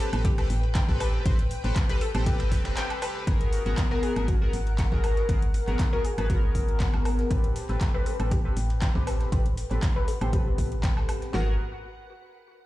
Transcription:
Already playing: string machine B4 G5
0.00 closed hi-hat
0.13 fm bass A1, analog polysynth C4 G4 A4 B4, closed hi-hat, high woodblock
0.25 synth arpeggio sound G4, kick, closed hi-hat
0.38 analog polysynth C4 G4 A4 B4, closed hi-hat, high woodblock
0.50 fm bass A1, snare, closed hi-hat, open hi-hat
0.63 closed hi-hat
0.75 synth arpeggio sound G5, kick, snare, clap, closed hi-hat
0.88 fm bass A1, analog polysynth C4 G4 A4 B4, kick, snare
1.00 synth arpeggio sound B4, snare, closed hi-hat, open hi-hat, high woodblock
1.14 snare
1.25 fm bass A1, analog polysynth C4 G4 A4 B4, synth arpeggio sound C5, kick, closed hi-hat
1.39 closed hi-hat
1.51 closed hi-hat, open hi-hat
1.64 fm bass A1, analog polysynth C4 G4 A4 B4, clap, closed hi-hat
1.76 kick, snare, clap, closed hi-hat
1.89 analog polysynth C4 G4 A4 B4, synth arpeggio sound B4, closed hi-hat
2.01 synth arpeggio sound A4, closed hi-hat, open hi-hat
2.14 fm bass A1, analog polysynth C4 G4 A4 C5, closed hi-hat, high woodblock
2.26 analog polysynth C4 G4 A4 B4, synth arpeggio sound G4, kick, snare, closed hi-hat
2.40 snare, closed hi-hat
2.52 fm bass E1, kick, snare, closed hi-hat, open hi-hat
2.65 analog polysynth C4 G4 A4 B4, snare, clap, closed hi-hat
2.77 synth arpeggio sound G5, snare, clap, closed hi-hat
2.90 snare, closed hi-hat, high woodblock
3.02 analog polysynth C4 G4 A4 B4, synth arpeggio sound B4, closed hi-hat, open hi-hat, high woodblock
3.16 snare
3.27 fm bass G#1, analog polysynth B3 F#4 G#4 A#4, string machine A#4 F#5, synth arpeggio sound B4, kick, closed hi-hat
3.41 closed hi-hat
3.52 snare, closed hi-hat, open hi-hat
3.66 fm bass G#1, analog polysynth B3 F#4 G#4 A#4, clap, closed hi-hat
3.78 kick, snare, clap, closed hi-hat
3.91 analog polysynth B3 F#4 G#4 A#4, synth arpeggio sound A#4
4.03 synth arpeggio sound G#4, closed hi-hat, open hi-hat
4.16 fm bass G#1, analog polysynth B3 F#4 G#4 A#4, closed hi-hat, high woodblock
4.28 synth arpeggio sound F#4, kick, closed hi-hat
4.41 analog polysynth B3 F#4 G#4 A#4
4.53 fm bass G#1, snare, closed hi-hat, open hi-hat
4.67 closed hi-hat
4.79 synth arpeggio sound F#5, kick, snare, clap, closed hi-hat
4.92 fm bass G#1, analog polysynth B3 F#4 G#4 A#4, kick, snare
5.04 synth arpeggio sound A#4, snare, closed hi-hat, open hi-hat, high woodblock
5.17 snare, closed hi-hat
5.29 fm bass G#1, analog polysynth B3 F#4 G#4 A#4, synth arpeggio sound B4, kick, closed hi-hat
5.42 closed hi-hat
5.54 closed hi-hat, open hi-hat
5.67 fm bass G#1, analog polysynth B3 F#4 G#4 A#4, clap, closed hi-hat
5.79 kick, snare, clap, closed hi-hat
5.93 analog polysynth B3 F#4 G#4 A#4, synth arpeggio sound A#4
6.05 synth arpeggio sound G#4, closed hi-hat, open hi-hat
6.18 fm bass G#1, analog polysynth B3 F#4 G#4 B4, closed hi-hat, high woodblock
6.29 analog polysynth B3 F#4 G#4 A#4, synth arpeggio sound F#4, kick, closed hi-hat
6.55 fm bass G#1, kick, closed hi-hat, open hi-hat
6.68 closed hi-hat
6.80 synth arpeggio sound F#5, kick, snare, clap, closed hi-hat
6.94 fm bass G#1, snare, high woodblock
7.05 synth arpeggio sound A#4, closed hi-hat, open hi-hat, high woodblock
7.19 snare, closed hi-hat
7.30 fm bass A1, analog polysynth C4 G4 A4 B4, string machine B4 G5, synth arpeggio sound C5, kick, closed hi-hat
7.44 closed hi-hat
7.56 snare, closed hi-hat, open hi-hat
7.69 fm bass A1, analog polysynth C4 G4 A4 B4, clap, closed hi-hat
7.81 kick, snare, clap, closed hi-hat
7.94 analog polysynth C4 G4 A4 B4, synth arpeggio sound B4
8.06 synth arpeggio sound A4, closed hi-hat, open hi-hat
8.19 fm bass A1, analog polysynth C4 G4 A4 B4, closed hi-hat, high woodblock
8.31 synth arpeggio sound G4, kick, closed hi-hat
8.45 analog polysynth C4 G4 A4 B4
8.57 fm bass A1, snare, closed hi-hat, open hi-hat
8.70 closed hi-hat
8.82 synth arpeggio sound G5, kick, snare, clap, closed hi-hat
8.95 fm bass A1, analog polysynth C4 G4 A4 B4, kick, snare
9.07 synth arpeggio sound B4, snare, closed hi-hat, open hi-hat, high woodblock
9.21 snare, closed hi-hat
9.32 fm bass A1, analog polysynth C4 G4 A4 B4, synth arpeggio sound C5, string machine F#5, kick, closed hi-hat
9.46 closed hi-hat
9.57 closed hi-hat, open hi-hat
9.71 fm bass A1, analog polysynth C4 G4 A4 B4, clap, closed hi-hat
9.83 kick, snare, clap, closed hi-hat
9.96 analog polysynth C4 G4 A4 B4, synth arpeggio sound B4
10.08 synth arpeggio sound A4, closed hi-hat, open hi-hat
10.21 fm bass A1, analog polysynth C4 G4 A4 C5, closed hi-hat, high woodblock
10.32 analog polysynth C4 G4 A4 B4, synth arpeggio sound G4, kick, closed hi-hat
10.58 fm bass A1, kick, closed hi-hat, open hi-hat
10.72 closed hi-hat
10.83 synth arpeggio sound G5, kick, snare, clap, closed hi-hat
10.97 fm bass A2, snare, high woodblock
11.09 synth arpeggio sound B4, closed hi-hat, open hi-hat, high woodblock
11.22 snare, closed hi-hat
11.33 fm bass G#1, analog polysynth B3 F#4 G#4 A#4, synth arpeggio sound F#4, snare

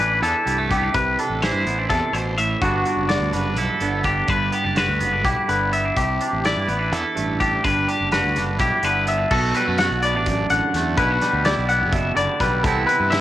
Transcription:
Already playing: clean electric guitar E3 E4
0.00 fingered electric bass A1, clean electric guitar D4 B4
0.22 fingered electric bass E2, clean electric guitar E4 A4, closed hi-hat
0.46 fingered electric bass C2, clean electric guitar G2 G3, closed hi-hat
0.58 clean electric guitar A3
0.69 clean electric guitar B3 G4, kick, closed hi-hat
0.83 clean electric guitar D4
0.94 fingered electric bass C2, clean electric guitar C3 B4, kick, closed hi-hat
1.19 clean electric guitar D4 A4, closed hi-hat
1.30 fingered electric bass A1
1.42 clean electric guitar E3 E4 C5, snare, closed hi-hat
1.53 fingered electric bass G2
1.65 fingered electric bass A1, clean electric guitar B3, closed hi-hat
1.78 clean electric guitar D4
1.89 fingered electric bass E2, clean electric guitar C3 A4, kick, closed hi-hat
2.13 fingered electric bass A1, clean electric guitar B2 C5, closed hi-hat
2.38 clean electric guitar A2 E5, closed hi-hat
2.62 fingered electric bass G1, clean electric guitar G2 D3 B3 D4 F#4, kick, closed hi-hat
2.86 clean electric guitar D4, closed hi-hat
2.97 fingered electric bass F#1
3.08 clean electric guitar D3 F#4 D5, snare, closed hi-hat
3.21 fingered electric bass D2
3.33 fingered electric bass F#1, clean electric guitar D4 B4, closed hi-hat
3.57 fingered electric bass B1, clean electric guitar E4 A4, closed hi-hat
3.80 fingered electric bass G1, clean electric guitar D3 B3, closed hi-hat
4.04 clean electric guitar D4 G4, kick, closed hi-hat
4.27 fingered electric bass G1, clean electric guitar G2 B4, kick, closed hi-hat
4.52 clean electric guitar B3 G4, closed hi-hat
4.64 fingered electric bass F#1, clean electric guitar D4
4.76 clean electric guitar D3 F#4 B4, snare, closed hi-hat
4.89 fingered electric bass D2
5.00 fingered electric bass F#1, clean electric guitar B3, closed hi-hat
5.13 clean electric guitar D4
5.24 fingered electric bass B1, clean electric guitar E4 G4, kick, closed hi-hat
5.48 fingered electric bass G1, clean electric guitar D3 B3 B4, closed hi-hat
5.72 clean electric guitar B3 E5, closed hi-hat
5.85 clean electric guitar D4
5.96 fingered electric bass C2, clean electric guitar C3 G4, kick, closed hi-hat
6.21 clean electric guitar D4, closed hi-hat
6.33 fingered electric bass A1
6.44 clean electric guitar E3 E4 D5, snare, closed hi-hat
6.56 fingered electric bass G2
6.67 fingered electric bass A1, clean electric guitar B3 B4, closed hi-hat
6.79 clean electric guitar D4
6.92 fingered electric bass E2, clean electric guitar E4 A4, closed hi-hat
7.15 fingered electric bass A1, clean electric guitar G2 A3, closed hi-hat
7.40 clean electric guitar D4 G4, kick, closed hi-hat
7.64 fingered electric bass G1, clean electric guitar G2 B4, kick, closed hi-hat
7.88 clean electric guitar D4 G4, closed hi-hat
8.00 fingered electric bass F#1
8.12 clean electric guitar D3 F#4 B4, snare, closed hi-hat
8.24 fingered electric bass D2
8.36 fingered electric bass F#1, clean electric guitar D4, snare, closed hi-hat
8.59 fingered electric bass B1, clean electric guitar E4 G4, kick, closed hi-hat
8.83 fingered electric bass G1, clean electric guitar D3 B3 B4, closed hi-hat
9.07 clean electric guitar B3 E5, closed hi-hat
9.18 clean electric guitar D4
9.30 fingered electric bass B1, clean electric guitar B2 F#4 A4, kick, crash
9.54 clean electric guitar G3 B4, closed hi-hat
9.68 fingered electric bass F#2, clean electric guitar A3
9.78 clean electric guitar F#4 F#5, snare, closed hi-hat
9.91 fingered electric bass B1
10.02 clean electric guitar B3 D5, closed hi-hat
10.14 fingered electric bass A1, clean electric guitar D4
10.26 clean electric guitar F#2, kick, closed hi-hat
10.50 fingered electric bass A1, clean electric guitar D3 F#5, closed hi-hat
10.74 fingered electric bass E2, clean electric guitar A3, snare, closed hi-hat
10.97 fingered electric bass B1, clean electric guitar B2 E4 B4, kick, closed hi-hat
11.11 clean electric guitar F#4
11.21 clean electric guitar G3, snare, closed hi-hat
11.33 fingered electric bass D2
11.45 clean electric guitar E4 D5, snare, closed hi-hat
11.57 fingered electric bass B1
11.69 clean electric guitar B3 F#5, closed hi-hat
11.81 fingered electric bass F#1
11.91 clean electric guitar B2 E5, kick, closed hi-hat
12.14 fingered electric bass F#1, clean electric guitar D3 D5, closed hi-hat
12.40 fingered electric bass B1, clean electric guitar G3 B4, kick, snare, closed hi-hat
12.63 fingered electric bass C2, clean electric guitar C3 E3 B3 C4 E4 A4, kick, closed hi-hat
12.87 clean electric guitar B4, closed hi-hat
13.00 fingered electric bass G2
13.10 clean electric guitar E4 E5, snare, closed hi-hat

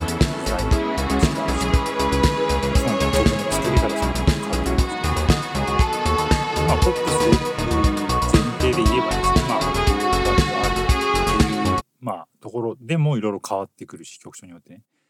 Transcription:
Already playing: string section E3 B3 C#4 A4, electric grand piano B3 C#4 E4 A4, violin section E4
0.08 analog synth bass E2, closed hi-hat
0.21 kick, snare, closed hi-hat
0.34 electric grand piano B3 C#4 E4 A4
0.46 analog synth bass A1, closed hi-hat
0.59 analog synth bass A1, closed hi-hat
0.71 string section G#3 G#4, electric grand piano G#3 C#4 E4 G#4, violin section E4, kick, closed hi-hat
0.97 analog synth bass C#2, violin section F#4, closed hi-hat
1.10 analog synth bass C#2, electric grand piano G#3 C#4 E4 G#4, closed hi-hat
1.23 violin section E4, kick, snare, closed hi-hat
1.35 closed hi-hat
1.48 analog synth bass B1, electric grand piano G#3 C#4 E4 G#4, violin section G#4, closed hi-hat
1.61 analog synth bass B1, closed hi-hat
1.74 violin section B4, kick, closed hi-hat
1.86 closed hi-hat
1.99 analog synth bass C#2, electric grand piano G#3 C#4 E4 G#4, closed hi-hat
2.12 analog synth bass C#2, closed hi-hat
2.23 kick, snare, closed hi-hat
2.37 electric grand piano G#3 C#4 E4 G#4
2.49 analog synth bass C#2, closed hi-hat
2.62 analog synth bass C#2, closed hi-hat
2.75 electric grand piano G#3 C#4 E4 G#4, violin section C#5, kick, closed hi-hat
2.88 closed hi-hat
3.00 analog synth bass C#2, closed hi-hat
3.13 analog synth bass C#2, electric grand piano G#3 C#4 E4 G#4, snare, closed hi-hat
3.26 kick, snare, closed hi-hat
3.39 closed hi-hat
3.51 analog synth bass G#1, electric grand piano G#3 C#4 E4 G#4, violin section E4, closed hi-hat
3.64 analog synth bass C#2, closed hi-hat
3.77 kick, closed hi-hat
3.89 closed hi-hat
4.02 analog synth bass B1, closed hi-hat
4.15 analog synth bass B1, closed hi-hat
4.27 electric grand piano G#3 C#4 E4 G#4, kick, snare, closed hi-hat
4.53 analog synth bass B1, electric grand piano G#3 C#4 E4 G#4, closed hi-hat
4.66 analog synth bass B1, electric grand piano G#3 C#4 E4 F#4, closed hi-hat
4.78 string section D#3 F#3 B3 F#4, clean electric guitar B3, violin section F#4, kick, closed hi-hat
4.91 clean electric guitar D#4
5.04 analog synth bass D#2, clean electric guitar F#4, violin section G#4, closed hi-hat
5.17 analog synth bass D#2, clean electric guitar B4, closed hi-hat
5.29 violin section F#4, clean electric guitar D#5, kick, snare, closed hi-hat
5.42 clean electric guitar B3, closed hi-hat
5.55 analog synth bass C#2, clean electric guitar D#4, violin section G#4, closed hi-hat
5.67 analog synth bass C#2, clean electric guitar F#4, closed hi-hat
5.79 clean electric guitar B3, violin section A4, kick, closed hi-hat
5.93 clean electric guitar D#4, closed hi-hat
6.05 analog synth bass D#2, clean electric guitar F#4, closed hi-hat
6.18 analog synth bass D#2, clean electric guitar B4, closed hi-hat
6.31 clean electric guitar D#5, kick, snare, closed hi-hat
6.44 clean electric guitar B3
6.56 analog synth bass D#2, clean electric guitar D#4, closed hi-hat
6.68 analog synth bass D#2, clean electric guitar F#4, closed hi-hat
6.82 clean electric guitar B3, violin section B4, kick, closed hi-hat
6.95 clean electric guitar D#4, closed hi-hat
7.07 analog synth bass D#2, clean electric guitar F#4, closed hi-hat
7.20 analog synth bass D#2, clean electric guitar B4, snare, closed hi-hat
7.32 clean electric guitar D#5, kick, snare, closed hi-hat
7.45 clean electric guitar B3, closed hi-hat
7.58 analog synth bass D#1, violin section D#4, clean electric guitar D#4, closed hi-hat
7.71 analog synth bass D#2, clean electric guitar F#4, closed hi-hat
7.84 clean electric guitar B3, kick, closed hi-hat
7.96 clean electric guitar D#4, closed hi-hat
8.09 analog synth bass B1, clean electric guitar F#4, closed hi-hat
8.22 analog synth bass B1, clean electric guitar B4, closed hi-hat
8.34 clean electric guitar D#5, kick, snare, closed hi-hat
8.47 clean electric guitar B3
8.60 analog synth bass D#2, clean electric guitar D#4, closed hi-hat
8.73 analog synth bass D#2, clean electric guitar F#4, closed hi-hat
8.85 string section A3 C#4 F#4, clean electric guitar C#4, violin section E4, kick, closed hi-hat
8.98 clean electric guitar F#4
9.11 analog synth bass F#1, violin section F#4, clean electric guitar A4, closed hi-hat
9.23 analog synth bass F#1, clean electric guitar C#5, closed hi-hat
9.36 violin section E4, clean electric guitar F#5, kick, snare, closed hi-hat
9.49 clean electric guitar C#4, closed hi-hat
9.61 analog synth bass E1, clean electric guitar F#4, violin section G#4, closed hi-hat
9.74 analog synth bass E1, violin section G#4, clean electric guitar A4, closed hi-hat
9.87 clean electric guitar C#4, violin section F#4, kick, closed hi-hat
10.00 clean electric guitar F#4, closed hi-hat
10.12 analog synth bass F#1, clean electric guitar A4, closed hi-hat
10.25 analog synth bass F#1, clean electric guitar C#5, closed hi-hat
10.38 clean electric guitar F#5, kick, snare, closed hi-hat
10.51 clean electric guitar C#4
10.63 analog synth bass F#1, clean electric guitar F#4, closed hi-hat
10.76 analog synth bass F#1, clean electric guitar A4, closed hi-hat
10.89 clean electric guitar C#4, violin section G#4, kick, closed hi-hat
11.01 clean electric guitar F#4, closed hi-hat
11.14 analog synth bass F#1, clean electric guitar A4, closed hi-hat
11.27 analog synth bass F#1, clean electric guitar C#5, snare, closed hi-hat
11.40 violin section F#4, clean electric guitar F#5, kick, snare, closed hi-hat
11.52 clean electric guitar C#4, closed hi-hat
11.65 analog synth bass F#2, violin section C#4, clean electric guitar F#4, closed hi-hat
11.78 analog synth bass F#1, clean electric guitar A4, closed hi-hat

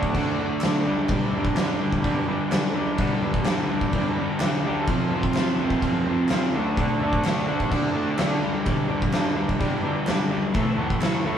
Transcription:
Already playing: overdriven electric guitar D3 A3 D4
0.03 kick
0.09 transistor combo organ A4 D5 F#5
0.15 overdriven electric guitar D3 A3 D4, kick, crash
0.32 transistor combo organ A4 D5 F#5
0.40 overdriven electric guitar D3 A3 D4
0.58 transistor combo organ A4 D5 E5, clap
0.62 overdriven electric guitar D3 A3 D4, snare, crash
0.80 transistor combo organ B4 D5 G5
0.86 overdriven electric guitar G2 D3 G3
1.08 overdriven electric guitar G2 D3, kick, crash
1.13 overdriven electric guitar G3
1.28 transistor combo organ B4 D5 E5
1.36 overdriven electric guitar G2 D3 G3
1.45 kick
1.54 transistor combo organ B4 D5 F#5, snare, clap, crash
1.58 overdriven electric guitar G2 D3 G3
1.76 overdriven electric guitar G2, transistor combo organ B4 D5 G5
1.81 overdriven electric guitar D3 G3
1.92 kick
2.00 overdriven electric guitar G2, transistor combo organ B4 D5 G5, crash
2.04 overdriven electric guitar D3 G3, kick
2.25 overdriven electric guitar G2 D3, transistor combo organ B4 D5 G5
2.29 overdriven electric guitar G3
2.47 transistor combo organ B4 D5 F#5
2.51 overdriven electric guitar G2 D3 G3, snare, clap, crash
2.73 overdriven electric guitar G2 D3 G3, transistor combo organ B4 D5 G5
2.96 overdriven electric guitar G2 D3 G3, transistor combo organ B4 D5 F#5, kick, crash
3.21 overdriven electric guitar G2 D3 G3, transistor combo organ B4 D5 A5
3.34 kick
3.42 overdriven electric guitar G2, transistor combo organ B4 D5 G5, snare, clap, crash
3.47 overdriven electric guitar D3 G3
3.67 overdriven electric guitar G2 D3 G3, transistor combo organ B4 D5 G5
3.81 kick
3.89 transistor combo organ B4 D5 G5
3.93 overdriven electric guitar G2 D3 G3, kick, crash
4.13 transistor combo organ B4 D5 G5 B5
4.17 overdriven electric guitar G2 D3 G3
4.37 overdriven electric guitar G2, transistor combo organ B4 D5 G5, clap, crash
4.41 overdriven electric guitar D3 G3, snare
4.59 transistor combo organ B4 D5 G5
4.65 overdriven electric guitar G2 D3 G3
4.83 transistor combo organ A4 C5 F5
4.87 overdriven electric guitar F2 C3 F3, kick, crash
5.03 transistor combo organ A4 C5 F5
5.11 overdriven electric guitar F2 C3 F3
5.23 kick
5.30 transistor combo organ A4 C5 F5, clap
5.35 overdriven electric guitar F2 C3 F3, snare, crash
5.55 transistor combo organ A4 C5 G5
5.60 overdriven electric guitar F2 C3 F3
5.70 kick
5.79 overdriven electric guitar F2, transistor combo organ A4 C5 F5, kick, crash
5.83 overdriven electric guitar C3 F3
6.02 transistor combo organ A4 C5 G5
6.07 overdriven electric guitar F2 C3 F3
6.26 transistor combo organ A4 C5 F5, clap, crash
6.30 overdriven electric guitar F2 C3 F3, snare
6.50 transistor combo organ A4 D5 F#5
6.55 overdriven electric guitar D3 A3 D4
6.77 overdriven electric guitar D3 A3 D4, kick, crash
6.98 overdriven electric guitar D3, transistor combo organ A4 D5 E5
7.02 overdriven electric guitar A3 D4
7.13 kick
7.22 overdriven electric guitar D3, transistor combo organ A4 D5 F#5, clap, crash
7.26 overdriven electric guitar A3 D4, snare
7.43 overdriven electric guitar D3, transistor combo organ A4 D5 F#5
7.47 overdriven electric guitar A3 D4
7.60 kick
7.68 overdriven electric guitar D3 A3, transistor combo organ A4 D5 F#5, kick, crash
7.72 overdriven electric guitar D4
7.91 transistor combo organ A4 D5 F#5 A5
7.96 overdriven electric guitar D3 A3 D4
8.14 overdriven electric guitar D3, transistor combo organ A4 D5 E5 G5, crash
8.19 overdriven electric guitar A3 D4, snare, clap
8.41 overdriven electric guitar G2 D3 G3, transistor combo organ B4 D5 G5
8.64 overdriven electric guitar G2 D3 G3, kick, crash
8.86 overdriven electric guitar G2 D3 G3, transistor combo organ B4 D5 G5
9.02 kick
9.12 overdriven electric guitar G2 D3 G3, transistor combo organ B4 D5 G5, snare, clap, crash
9.36 overdriven electric guitar G2 D3 G3, transistor combo organ B4 D5 G5
9.49 kick
9.58 overdriven electric guitar G2 D3 G3, transistor combo organ B4 D5 G5, kick, crash
9.81 overdriven electric guitar G2 D3 G3, transistor combo organ B4 D5 G5
10.06 overdriven electric guitar G2 D3 G3, transistor combo organ B4 D5 F#5, snare, clap, crash
10.29 overdriven electric guitar G2 D3 G3, transistor combo organ B4 D5 G5
10.53 overdriven electric guitar A2 E3 A3, transistor combo organ A4 C#5 E5, kick, crash
10.77 overdriven electric guitar A2 E3 A3, transistor combo organ A4 C#5 F#5
10.90 kick
11.00 overdriven electric guitar A2 E3 A3, transistor combo organ A4 C#5 E5, snare, clap, crash
11.25 overdriven electric guitar A2 E3 A3, transistor combo organ A4 C#5 E5 B5

